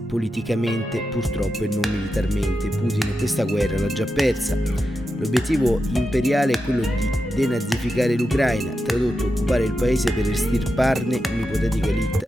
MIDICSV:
0, 0, Header, 1, 8, 480
1, 0, Start_track
1, 0, Tempo, 588235
1, 1021, Time_signature, 4, 2, 24, 8
1, 9959, End_track
2, 0, Start_track
2, 0, Title_t, "Electric slide guitar"
2, 0, Program_c, 0, 29
2, 551, Note_on_c, 0, 73, 102
2, 785, Note_off_c, 0, 73, 0
2, 788, Note_on_c, 0, 72, 96
2, 1502, Note_off_c, 0, 72, 0
2, 1505, Note_on_c, 0, 70, 92
2, 1981, Note_off_c, 0, 70, 0
2, 1984, Note_on_c, 0, 68, 98
2, 2942, Note_on_c, 0, 72, 86
2, 2971, Note_off_c, 0, 68, 0
2, 3869, Note_off_c, 0, 72, 0
2, 4865, Note_on_c, 0, 75, 109
2, 5551, Note_off_c, 0, 75, 0
2, 5580, Note_on_c, 0, 72, 102
2, 5964, Note_off_c, 0, 72, 0
2, 5964, Note_on_c, 0, 70, 102
2, 6056, Note_off_c, 0, 70, 0
2, 6060, Note_on_c, 0, 70, 85
2, 6508, Note_off_c, 0, 70, 0
2, 6781, Note_on_c, 0, 68, 93
2, 7311, Note_off_c, 0, 68, 0
2, 7311, Note_on_c, 0, 66, 93
2, 7493, Note_off_c, 0, 66, 0
2, 7497, Note_on_c, 0, 66, 88
2, 7562, Note_off_c, 0, 66, 0
2, 7737, Note_on_c, 0, 65, 101
2, 8187, Note_off_c, 0, 65, 0
2, 8218, Note_on_c, 0, 68, 100
2, 8443, Note_off_c, 0, 68, 0
2, 8456, Note_on_c, 0, 70, 99
2, 8987, Note_off_c, 0, 70, 0
2, 8987, Note_on_c, 0, 68, 99
2, 9177, Note_off_c, 0, 68, 0
2, 9180, Note_on_c, 0, 73, 101
2, 9655, Note_off_c, 0, 73, 0
2, 9658, Note_on_c, 0, 72, 117
2, 9959, Note_off_c, 0, 72, 0
2, 9959, End_track
3, 0, Start_track
3, 0, Title_t, "Steel tongue drum"
3, 0, Program_c, 1, 114
3, 1021, Note_on_c, 1, 56, 79
3, 1103, Note_off_c, 1, 56, 0
3, 1164, Note_on_c, 1, 54, 74
3, 1251, Note_off_c, 1, 54, 0
3, 1259, Note_on_c, 1, 63, 72
3, 1394, Note_off_c, 1, 63, 0
3, 1404, Note_on_c, 1, 63, 75
3, 1496, Note_off_c, 1, 63, 0
3, 1498, Note_on_c, 1, 60, 101
3, 1629, Note_off_c, 1, 60, 0
3, 1642, Note_on_c, 1, 54, 71
3, 1735, Note_off_c, 1, 54, 0
3, 1735, Note_on_c, 1, 51, 99
3, 1874, Note_off_c, 1, 51, 0
3, 1878, Note_on_c, 1, 63, 77
3, 1973, Note_off_c, 1, 63, 0
3, 1975, Note_on_c, 1, 51, 78
3, 2060, Note_off_c, 1, 51, 0
3, 2118, Note_on_c, 1, 54, 71
3, 2208, Note_off_c, 1, 54, 0
3, 2216, Note_on_c, 1, 63, 74
3, 2350, Note_off_c, 1, 63, 0
3, 2360, Note_on_c, 1, 63, 84
3, 2454, Note_off_c, 1, 63, 0
3, 2459, Note_on_c, 1, 60, 101
3, 2589, Note_off_c, 1, 60, 0
3, 2604, Note_on_c, 1, 54, 80
3, 2696, Note_off_c, 1, 54, 0
3, 2699, Note_on_c, 1, 51, 104
3, 2837, Note_off_c, 1, 51, 0
3, 2846, Note_on_c, 1, 60, 73
3, 2900, Note_off_c, 1, 60, 0
3, 3085, Note_on_c, 1, 58, 82
3, 3140, Note_off_c, 1, 58, 0
3, 3182, Note_on_c, 1, 63, 76
3, 3318, Note_off_c, 1, 63, 0
3, 3326, Note_on_c, 1, 68, 77
3, 3417, Note_off_c, 1, 68, 0
3, 3422, Note_on_c, 1, 60, 106
3, 3550, Note_off_c, 1, 60, 0
3, 3566, Note_on_c, 1, 56, 97
3, 3657, Note_off_c, 1, 56, 0
3, 3661, Note_on_c, 1, 68, 99
3, 3743, Note_off_c, 1, 68, 0
3, 3805, Note_on_c, 1, 54, 101
3, 3860, Note_off_c, 1, 54, 0
3, 3903, Note_on_c, 1, 60, 99
3, 4031, Note_off_c, 1, 60, 0
3, 4043, Note_on_c, 1, 60, 76
3, 4135, Note_off_c, 1, 60, 0
3, 4140, Note_on_c, 1, 63, 80
3, 4277, Note_off_c, 1, 63, 0
3, 4283, Note_on_c, 1, 68, 81
3, 4375, Note_off_c, 1, 68, 0
3, 4380, Note_on_c, 1, 66, 83
3, 4510, Note_off_c, 1, 66, 0
3, 4523, Note_on_c, 1, 56, 104
3, 4615, Note_off_c, 1, 56, 0
3, 4620, Note_on_c, 1, 51, 109
3, 4757, Note_off_c, 1, 51, 0
3, 4764, Note_on_c, 1, 54, 105
3, 4819, Note_off_c, 1, 54, 0
3, 4860, Note_on_c, 1, 56, 91
3, 4942, Note_off_c, 1, 56, 0
3, 5005, Note_on_c, 1, 54, 84
3, 5092, Note_off_c, 1, 54, 0
3, 5099, Note_on_c, 1, 63, 79
3, 5236, Note_off_c, 1, 63, 0
3, 5246, Note_on_c, 1, 63, 83
3, 5337, Note_off_c, 1, 63, 0
3, 5339, Note_on_c, 1, 60, 106
3, 5469, Note_off_c, 1, 60, 0
3, 5483, Note_on_c, 1, 54, 72
3, 5575, Note_off_c, 1, 54, 0
3, 5578, Note_on_c, 1, 51, 102
3, 5716, Note_off_c, 1, 51, 0
3, 5723, Note_on_c, 1, 63, 77
3, 5815, Note_off_c, 1, 63, 0
3, 5818, Note_on_c, 1, 51, 86
3, 5901, Note_off_c, 1, 51, 0
3, 5962, Note_on_c, 1, 54, 81
3, 6050, Note_off_c, 1, 54, 0
3, 6055, Note_on_c, 1, 63, 79
3, 6188, Note_off_c, 1, 63, 0
3, 6198, Note_on_c, 1, 63, 79
3, 6293, Note_off_c, 1, 63, 0
3, 6295, Note_on_c, 1, 60, 97
3, 6427, Note_off_c, 1, 60, 0
3, 6440, Note_on_c, 1, 54, 79
3, 6534, Note_off_c, 1, 54, 0
3, 6535, Note_on_c, 1, 51, 107
3, 6674, Note_off_c, 1, 51, 0
3, 6680, Note_on_c, 1, 60, 74
3, 6737, Note_off_c, 1, 60, 0
3, 6778, Note_on_c, 1, 51, 86
3, 6861, Note_off_c, 1, 51, 0
3, 6923, Note_on_c, 1, 58, 84
3, 6978, Note_off_c, 1, 58, 0
3, 7018, Note_on_c, 1, 63, 75
3, 7156, Note_off_c, 1, 63, 0
3, 7161, Note_on_c, 1, 68, 81
3, 7254, Note_off_c, 1, 68, 0
3, 7257, Note_on_c, 1, 60, 105
3, 7388, Note_off_c, 1, 60, 0
3, 7401, Note_on_c, 1, 56, 104
3, 7494, Note_off_c, 1, 56, 0
3, 7499, Note_on_c, 1, 68, 103
3, 7582, Note_off_c, 1, 68, 0
3, 7640, Note_on_c, 1, 54, 98
3, 7697, Note_off_c, 1, 54, 0
3, 7739, Note_on_c, 1, 60, 101
3, 7869, Note_off_c, 1, 60, 0
3, 7885, Note_on_c, 1, 60, 73
3, 7970, Note_off_c, 1, 60, 0
3, 7979, Note_on_c, 1, 60, 107
3, 8109, Note_off_c, 1, 60, 0
3, 8122, Note_on_c, 1, 66, 80
3, 8215, Note_off_c, 1, 66, 0
3, 8218, Note_on_c, 1, 68, 78
3, 8356, Note_off_c, 1, 68, 0
3, 8363, Note_on_c, 1, 54, 80
3, 8419, Note_off_c, 1, 54, 0
3, 8458, Note_on_c, 1, 58, 102
3, 8596, Note_off_c, 1, 58, 0
3, 8604, Note_on_c, 1, 51, 97
3, 8691, Note_off_c, 1, 51, 0
3, 8699, Note_on_c, 1, 56, 91
3, 8782, Note_off_c, 1, 56, 0
3, 8840, Note_on_c, 1, 54, 77
3, 8929, Note_off_c, 1, 54, 0
3, 8937, Note_on_c, 1, 63, 76
3, 9073, Note_off_c, 1, 63, 0
3, 9083, Note_on_c, 1, 63, 79
3, 9175, Note_off_c, 1, 63, 0
3, 9179, Note_on_c, 1, 60, 111
3, 9309, Note_off_c, 1, 60, 0
3, 9324, Note_on_c, 1, 54, 78
3, 9416, Note_off_c, 1, 54, 0
3, 9418, Note_on_c, 1, 51, 96
3, 9556, Note_off_c, 1, 51, 0
3, 9564, Note_on_c, 1, 63, 75
3, 9656, Note_off_c, 1, 63, 0
3, 9661, Note_on_c, 1, 51, 80
3, 9743, Note_off_c, 1, 51, 0
3, 9807, Note_on_c, 1, 54, 78
3, 9892, Note_off_c, 1, 54, 0
3, 9903, Note_on_c, 1, 63, 79
3, 9959, Note_off_c, 1, 63, 0
3, 9959, End_track
4, 0, Start_track
4, 0, Title_t, "Ambient pad"
4, 0, Program_c, 2, 92
4, 0, Note_on_c, 2, 44, 79
4, 0, Note_on_c, 2, 49, 70
4, 0, Note_on_c, 2, 54, 75
4, 0, Note_on_c, 2, 58, 68
4, 0, Note_on_c, 2, 65, 87
4, 987, Note_off_c, 2, 65, 0
4, 988, Note_off_c, 2, 44, 0
4, 989, Note_off_c, 2, 49, 0
4, 989, Note_off_c, 2, 54, 0
4, 989, Note_off_c, 2, 58, 0
4, 1025, Note_on_c, 2, 48, 80
4, 1025, Note_on_c, 2, 63, 89
4, 1028, Note_on_c, 2, 51, 73
4, 1028, Note_on_c, 2, 56, 75
4, 8670, Note_off_c, 2, 48, 0
4, 8671, Note_off_c, 2, 63, 0
4, 8672, Note_off_c, 2, 51, 0
4, 8672, Note_off_c, 2, 56, 0
4, 8700, Note_on_c, 2, 58, 78
4, 8701, Note_on_c, 2, 54, 78
4, 8701, Note_on_c, 2, 70, 94
4, 8702, Note_on_c, 2, 49, 83
4, 9959, Note_off_c, 2, 49, 0
4, 9959, Note_off_c, 2, 54, 0
4, 9959, Note_off_c, 2, 58, 0
4, 9959, Note_off_c, 2, 70, 0
4, 9959, End_track
5, 0, Start_track
5, 0, Title_t, "Analog synth bass"
5, 0, Program_c, 3, 38
5, 1020, Note_on_c, 3, 32, 103
5, 1206, Note_off_c, 3, 32, 0
5, 1740, Note_on_c, 3, 32, 101
5, 2177, Note_off_c, 3, 32, 0
5, 2222, Note_on_c, 3, 44, 88
5, 2658, Note_off_c, 3, 44, 0
5, 2940, Note_on_c, 3, 32, 105
5, 3127, Note_off_c, 3, 32, 0
5, 3660, Note_on_c, 3, 32, 100
5, 4097, Note_off_c, 3, 32, 0
5, 4622, Note_on_c, 3, 27, 103
5, 4807, Note_off_c, 3, 27, 0
5, 4860, Note_on_c, 3, 32, 104
5, 5046, Note_off_c, 3, 32, 0
5, 5583, Note_on_c, 3, 32, 97
5, 6018, Note_off_c, 3, 32, 0
5, 6779, Note_on_c, 3, 32, 98
5, 6966, Note_off_c, 3, 32, 0
5, 7500, Note_on_c, 3, 32, 94
5, 7937, Note_off_c, 3, 32, 0
5, 7981, Note_on_c, 3, 30, 92
5, 8658, Note_off_c, 3, 30, 0
5, 8700, Note_on_c, 3, 32, 103
5, 8886, Note_off_c, 3, 32, 0
5, 9420, Note_on_c, 3, 32, 96
5, 9857, Note_off_c, 3, 32, 0
5, 9900, Note_on_c, 3, 44, 89
5, 9959, Note_off_c, 3, 44, 0
5, 9959, End_track
6, 0, Start_track
6, 0, Title_t, "Swell"
6, 0, Program_c, 4, 103
6, 58, Note_on_c, 4, 60, 71
6, 1020, Note_off_c, 4, 60, 0
6, 9959, End_track
7, 0, Start_track
7, 0, Title_t, "Djembe"
7, 8940, Note_on_c, 9, 62, 56
7, 9021, Note_off_c, 9, 62, 0
7, 9093, Note_on_c, 9, 62, 47
7, 9175, Note_off_c, 9, 62, 0
7, 9326, Note_on_c, 9, 62, 55
7, 9408, Note_off_c, 9, 62, 0
7, 9564, Note_on_c, 9, 62, 48
7, 9646, Note_off_c, 9, 62, 0
7, 9656, Note_on_c, 9, 63, 83
7, 9738, Note_off_c, 9, 63, 0
7, 9898, Note_on_c, 9, 63, 31
7, 9913, Note_on_c, 9, 64, 90
7, 9959, Note_off_c, 9, 63, 0
7, 9959, Note_off_c, 9, 64, 0
7, 9959, End_track
8, 0, Start_track
8, 0, Title_t, "Drums"
8, 298, Note_on_c, 9, 75, 54
8, 380, Note_off_c, 9, 75, 0
8, 1020, Note_on_c, 9, 36, 98
8, 1020, Note_on_c, 9, 46, 57
8, 1021, Note_on_c, 9, 82, 33
8, 1101, Note_off_c, 9, 36, 0
8, 1102, Note_off_c, 9, 46, 0
8, 1102, Note_off_c, 9, 82, 0
8, 1165, Note_on_c, 9, 46, 47
8, 1247, Note_off_c, 9, 46, 0
8, 1261, Note_on_c, 9, 46, 34
8, 1261, Note_on_c, 9, 75, 75
8, 1262, Note_on_c, 9, 82, 81
8, 1343, Note_off_c, 9, 46, 0
8, 1343, Note_off_c, 9, 75, 0
8, 1343, Note_off_c, 9, 82, 0
8, 1405, Note_on_c, 9, 46, 46
8, 1406, Note_on_c, 9, 82, 43
8, 1487, Note_off_c, 9, 46, 0
8, 1487, Note_off_c, 9, 82, 0
8, 1500, Note_on_c, 9, 36, 106
8, 1501, Note_on_c, 9, 26, 110
8, 1501, Note_on_c, 9, 46, 60
8, 1501, Note_on_c, 9, 82, 34
8, 1581, Note_off_c, 9, 36, 0
8, 1582, Note_off_c, 9, 26, 0
8, 1582, Note_off_c, 9, 46, 0
8, 1583, Note_off_c, 9, 82, 0
8, 1742, Note_on_c, 9, 46, 33
8, 1742, Note_on_c, 9, 82, 76
8, 1824, Note_off_c, 9, 46, 0
8, 1824, Note_off_c, 9, 82, 0
8, 1886, Note_on_c, 9, 46, 47
8, 1886, Note_on_c, 9, 82, 44
8, 1967, Note_off_c, 9, 46, 0
8, 1968, Note_off_c, 9, 82, 0
8, 1981, Note_on_c, 9, 36, 103
8, 1982, Note_on_c, 9, 46, 59
8, 1982, Note_on_c, 9, 82, 32
8, 2062, Note_off_c, 9, 36, 0
8, 2063, Note_off_c, 9, 46, 0
8, 2064, Note_off_c, 9, 82, 0
8, 2125, Note_on_c, 9, 46, 34
8, 2207, Note_off_c, 9, 46, 0
8, 2222, Note_on_c, 9, 82, 76
8, 2303, Note_off_c, 9, 82, 0
8, 2366, Note_on_c, 9, 46, 47
8, 2366, Note_on_c, 9, 82, 45
8, 2447, Note_off_c, 9, 46, 0
8, 2448, Note_off_c, 9, 82, 0
8, 2461, Note_on_c, 9, 36, 108
8, 2462, Note_on_c, 9, 26, 107
8, 2462, Note_on_c, 9, 46, 63
8, 2462, Note_on_c, 9, 82, 35
8, 2542, Note_off_c, 9, 36, 0
8, 2544, Note_off_c, 9, 26, 0
8, 2544, Note_off_c, 9, 46, 0
8, 2544, Note_off_c, 9, 82, 0
8, 2605, Note_on_c, 9, 46, 59
8, 2605, Note_on_c, 9, 75, 66
8, 2687, Note_off_c, 9, 46, 0
8, 2687, Note_off_c, 9, 75, 0
8, 2701, Note_on_c, 9, 82, 78
8, 2783, Note_off_c, 9, 82, 0
8, 2845, Note_on_c, 9, 75, 74
8, 2845, Note_on_c, 9, 82, 44
8, 2926, Note_off_c, 9, 75, 0
8, 2927, Note_off_c, 9, 82, 0
8, 2941, Note_on_c, 9, 36, 105
8, 2941, Note_on_c, 9, 46, 56
8, 2941, Note_on_c, 9, 82, 34
8, 3022, Note_off_c, 9, 36, 0
8, 3023, Note_off_c, 9, 46, 0
8, 3023, Note_off_c, 9, 82, 0
8, 3085, Note_on_c, 9, 46, 43
8, 3167, Note_off_c, 9, 46, 0
8, 3182, Note_on_c, 9, 46, 31
8, 3182, Note_on_c, 9, 75, 77
8, 3182, Note_on_c, 9, 82, 77
8, 3264, Note_off_c, 9, 46, 0
8, 3264, Note_off_c, 9, 75, 0
8, 3264, Note_off_c, 9, 82, 0
8, 3327, Note_on_c, 9, 46, 44
8, 3327, Note_on_c, 9, 82, 47
8, 3408, Note_off_c, 9, 46, 0
8, 3409, Note_off_c, 9, 82, 0
8, 3420, Note_on_c, 9, 36, 108
8, 3423, Note_on_c, 9, 26, 107
8, 3423, Note_on_c, 9, 46, 58
8, 3423, Note_on_c, 9, 82, 34
8, 3502, Note_off_c, 9, 36, 0
8, 3504, Note_off_c, 9, 26, 0
8, 3504, Note_off_c, 9, 46, 0
8, 3505, Note_off_c, 9, 82, 0
8, 3661, Note_on_c, 9, 46, 32
8, 3661, Note_on_c, 9, 82, 85
8, 3742, Note_off_c, 9, 46, 0
8, 3743, Note_off_c, 9, 82, 0
8, 3804, Note_on_c, 9, 46, 43
8, 3804, Note_on_c, 9, 82, 45
8, 3885, Note_off_c, 9, 46, 0
8, 3886, Note_off_c, 9, 82, 0
8, 3900, Note_on_c, 9, 36, 108
8, 3901, Note_on_c, 9, 46, 54
8, 3901, Note_on_c, 9, 82, 32
8, 3982, Note_off_c, 9, 36, 0
8, 3982, Note_off_c, 9, 46, 0
8, 3983, Note_off_c, 9, 82, 0
8, 4045, Note_on_c, 9, 46, 33
8, 4126, Note_off_c, 9, 46, 0
8, 4139, Note_on_c, 9, 82, 77
8, 4220, Note_off_c, 9, 82, 0
8, 4283, Note_on_c, 9, 46, 46
8, 4283, Note_on_c, 9, 82, 46
8, 4364, Note_off_c, 9, 46, 0
8, 4365, Note_off_c, 9, 82, 0
8, 4379, Note_on_c, 9, 26, 108
8, 4379, Note_on_c, 9, 46, 57
8, 4379, Note_on_c, 9, 82, 35
8, 4380, Note_on_c, 9, 36, 112
8, 4460, Note_off_c, 9, 26, 0
8, 4460, Note_off_c, 9, 46, 0
8, 4461, Note_off_c, 9, 82, 0
8, 4462, Note_off_c, 9, 36, 0
8, 4522, Note_on_c, 9, 46, 55
8, 4603, Note_off_c, 9, 46, 0
8, 4619, Note_on_c, 9, 82, 80
8, 4700, Note_off_c, 9, 82, 0
8, 4762, Note_on_c, 9, 82, 45
8, 4844, Note_off_c, 9, 82, 0
8, 4858, Note_on_c, 9, 46, 55
8, 4858, Note_on_c, 9, 82, 34
8, 4860, Note_on_c, 9, 36, 112
8, 4940, Note_off_c, 9, 46, 0
8, 4940, Note_off_c, 9, 82, 0
8, 4941, Note_off_c, 9, 36, 0
8, 5002, Note_on_c, 9, 46, 40
8, 5083, Note_off_c, 9, 46, 0
8, 5098, Note_on_c, 9, 46, 30
8, 5098, Note_on_c, 9, 75, 77
8, 5098, Note_on_c, 9, 82, 79
8, 5179, Note_off_c, 9, 46, 0
8, 5179, Note_off_c, 9, 75, 0
8, 5180, Note_off_c, 9, 82, 0
8, 5241, Note_on_c, 9, 46, 41
8, 5242, Note_on_c, 9, 82, 47
8, 5323, Note_off_c, 9, 46, 0
8, 5323, Note_off_c, 9, 82, 0
8, 5339, Note_on_c, 9, 26, 104
8, 5339, Note_on_c, 9, 46, 54
8, 5339, Note_on_c, 9, 82, 36
8, 5340, Note_on_c, 9, 36, 105
8, 5420, Note_off_c, 9, 26, 0
8, 5420, Note_off_c, 9, 46, 0
8, 5421, Note_off_c, 9, 82, 0
8, 5422, Note_off_c, 9, 36, 0
8, 5580, Note_on_c, 9, 46, 31
8, 5580, Note_on_c, 9, 82, 80
8, 5662, Note_off_c, 9, 46, 0
8, 5662, Note_off_c, 9, 82, 0
8, 5726, Note_on_c, 9, 46, 43
8, 5726, Note_on_c, 9, 82, 48
8, 5807, Note_off_c, 9, 46, 0
8, 5807, Note_off_c, 9, 82, 0
8, 5821, Note_on_c, 9, 36, 114
8, 5822, Note_on_c, 9, 46, 54
8, 5822, Note_on_c, 9, 82, 36
8, 5903, Note_off_c, 9, 36, 0
8, 5903, Note_off_c, 9, 46, 0
8, 5904, Note_off_c, 9, 82, 0
8, 5966, Note_on_c, 9, 46, 30
8, 6047, Note_off_c, 9, 46, 0
8, 6060, Note_on_c, 9, 82, 83
8, 6142, Note_off_c, 9, 82, 0
8, 6205, Note_on_c, 9, 46, 46
8, 6205, Note_on_c, 9, 82, 50
8, 6286, Note_off_c, 9, 46, 0
8, 6286, Note_off_c, 9, 82, 0
8, 6300, Note_on_c, 9, 36, 109
8, 6301, Note_on_c, 9, 26, 104
8, 6301, Note_on_c, 9, 46, 55
8, 6301, Note_on_c, 9, 82, 34
8, 6382, Note_off_c, 9, 36, 0
8, 6383, Note_off_c, 9, 26, 0
8, 6383, Note_off_c, 9, 46, 0
8, 6383, Note_off_c, 9, 82, 0
8, 6444, Note_on_c, 9, 46, 56
8, 6444, Note_on_c, 9, 75, 60
8, 6526, Note_off_c, 9, 46, 0
8, 6526, Note_off_c, 9, 75, 0
8, 6539, Note_on_c, 9, 82, 82
8, 6620, Note_off_c, 9, 82, 0
8, 6684, Note_on_c, 9, 75, 77
8, 6684, Note_on_c, 9, 82, 47
8, 6765, Note_off_c, 9, 75, 0
8, 6766, Note_off_c, 9, 82, 0
8, 6780, Note_on_c, 9, 36, 110
8, 6780, Note_on_c, 9, 46, 57
8, 6780, Note_on_c, 9, 82, 34
8, 6861, Note_off_c, 9, 46, 0
8, 6862, Note_off_c, 9, 36, 0
8, 6862, Note_off_c, 9, 82, 0
8, 6923, Note_on_c, 9, 46, 43
8, 7005, Note_off_c, 9, 46, 0
8, 7020, Note_on_c, 9, 46, 30
8, 7020, Note_on_c, 9, 75, 75
8, 7020, Note_on_c, 9, 82, 82
8, 7102, Note_off_c, 9, 46, 0
8, 7102, Note_off_c, 9, 75, 0
8, 7102, Note_off_c, 9, 82, 0
8, 7164, Note_on_c, 9, 46, 41
8, 7164, Note_on_c, 9, 82, 46
8, 7245, Note_off_c, 9, 46, 0
8, 7246, Note_off_c, 9, 82, 0
8, 7260, Note_on_c, 9, 26, 104
8, 7260, Note_on_c, 9, 36, 97
8, 7260, Note_on_c, 9, 46, 55
8, 7261, Note_on_c, 9, 82, 35
8, 7342, Note_off_c, 9, 26, 0
8, 7342, Note_off_c, 9, 36, 0
8, 7342, Note_off_c, 9, 46, 0
8, 7342, Note_off_c, 9, 82, 0
8, 7501, Note_on_c, 9, 46, 30
8, 7501, Note_on_c, 9, 82, 82
8, 7582, Note_off_c, 9, 46, 0
8, 7583, Note_off_c, 9, 82, 0
8, 7644, Note_on_c, 9, 46, 43
8, 7644, Note_on_c, 9, 82, 46
8, 7725, Note_off_c, 9, 46, 0
8, 7726, Note_off_c, 9, 82, 0
8, 7739, Note_on_c, 9, 36, 109
8, 7740, Note_on_c, 9, 46, 55
8, 7740, Note_on_c, 9, 82, 34
8, 7821, Note_off_c, 9, 36, 0
8, 7821, Note_off_c, 9, 46, 0
8, 7822, Note_off_c, 9, 82, 0
8, 7884, Note_on_c, 9, 46, 30
8, 7965, Note_off_c, 9, 46, 0
8, 7982, Note_on_c, 9, 82, 81
8, 8063, Note_off_c, 9, 82, 0
8, 8126, Note_on_c, 9, 46, 44
8, 8126, Note_on_c, 9, 82, 47
8, 8207, Note_off_c, 9, 46, 0
8, 8207, Note_off_c, 9, 82, 0
8, 8220, Note_on_c, 9, 36, 117
8, 8221, Note_on_c, 9, 26, 102
8, 8221, Note_on_c, 9, 46, 52
8, 8221, Note_on_c, 9, 82, 35
8, 8301, Note_off_c, 9, 36, 0
8, 8303, Note_off_c, 9, 26, 0
8, 8303, Note_off_c, 9, 46, 0
8, 8303, Note_off_c, 9, 82, 0
8, 8364, Note_on_c, 9, 46, 53
8, 8445, Note_off_c, 9, 46, 0
8, 8459, Note_on_c, 9, 82, 81
8, 8541, Note_off_c, 9, 82, 0
8, 8604, Note_on_c, 9, 82, 46
8, 8686, Note_off_c, 9, 82, 0
8, 8699, Note_on_c, 9, 46, 55
8, 8699, Note_on_c, 9, 82, 34
8, 8700, Note_on_c, 9, 36, 100
8, 8781, Note_off_c, 9, 46, 0
8, 8781, Note_off_c, 9, 82, 0
8, 8782, Note_off_c, 9, 36, 0
8, 8843, Note_on_c, 9, 46, 41
8, 8924, Note_off_c, 9, 46, 0
8, 8939, Note_on_c, 9, 46, 30
8, 8939, Note_on_c, 9, 75, 78
8, 8940, Note_on_c, 9, 82, 80
8, 9021, Note_off_c, 9, 46, 0
8, 9021, Note_off_c, 9, 75, 0
8, 9021, Note_off_c, 9, 82, 0
8, 9082, Note_on_c, 9, 46, 41
8, 9082, Note_on_c, 9, 82, 48
8, 9164, Note_off_c, 9, 46, 0
8, 9164, Note_off_c, 9, 82, 0
8, 9178, Note_on_c, 9, 26, 100
8, 9178, Note_on_c, 9, 46, 52
8, 9179, Note_on_c, 9, 82, 34
8, 9180, Note_on_c, 9, 36, 98
8, 9260, Note_off_c, 9, 26, 0
8, 9260, Note_off_c, 9, 46, 0
8, 9260, Note_off_c, 9, 82, 0
8, 9262, Note_off_c, 9, 36, 0
8, 9421, Note_on_c, 9, 46, 31
8, 9421, Note_on_c, 9, 82, 78
8, 9502, Note_off_c, 9, 46, 0
8, 9502, Note_off_c, 9, 82, 0
8, 9564, Note_on_c, 9, 46, 42
8, 9564, Note_on_c, 9, 82, 44
8, 9645, Note_off_c, 9, 46, 0
8, 9646, Note_off_c, 9, 82, 0
8, 9660, Note_on_c, 9, 36, 109
8, 9660, Note_on_c, 9, 46, 49
8, 9661, Note_on_c, 9, 82, 35
8, 9742, Note_off_c, 9, 36, 0
8, 9742, Note_off_c, 9, 46, 0
8, 9742, Note_off_c, 9, 82, 0
8, 9806, Note_on_c, 9, 46, 32
8, 9888, Note_off_c, 9, 46, 0
8, 9902, Note_on_c, 9, 82, 79
8, 9959, Note_off_c, 9, 82, 0
8, 9959, End_track
0, 0, End_of_file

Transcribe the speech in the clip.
politicamente purtroppo e non militarmente. Putin questa guerra l'ha già persa. L'obiettivo imperiale è quello di denazificare l'Ucraina, tradotto occupare il paese per estirparne un'ipotetica elite